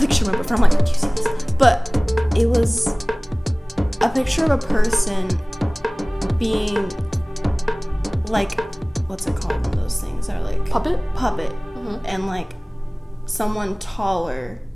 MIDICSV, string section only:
0, 0, Header, 1, 2, 480
1, 0, Start_track
1, 0, Key_signature, 1, "minor"
1, 0, Tempo, 458015
1, 834, Time_signature, 4, 2, 24, 8
1, 15203, End_track
2, 0, Start_track
2, 0, Title_t, "String section"
2, 0, Program_c, 0, 48
2, 0, Note_on_c, 0, 50, 82
2, 0, Note_on_c, 0, 54, 71
2, 0, Note_on_c, 0, 60, 79
2, 2710, Note_off_c, 0, 54, 0
2, 2718, Note_off_c, 0, 50, 0
2, 2721, Note_off_c, 0, 60, 0
2, 2758, Note_on_c, 0, 52, 78
2, 2760, Note_on_c, 0, 62, 75
2, 2761, Note_on_c, 0, 67, 88
2, 10154, Note_off_c, 0, 52, 0
2, 10156, Note_off_c, 0, 62, 0
2, 10156, Note_off_c, 0, 67, 0
2, 10192, Note_on_c, 0, 67, 82
2, 10194, Note_on_c, 0, 52, 70
2, 10196, Note_on_c, 0, 62, 66
2, 14391, Note_off_c, 0, 67, 0
2, 14392, Note_off_c, 0, 52, 0
2, 14394, Note_off_c, 0, 62, 0
2, 15203, End_track
0, 0, End_of_file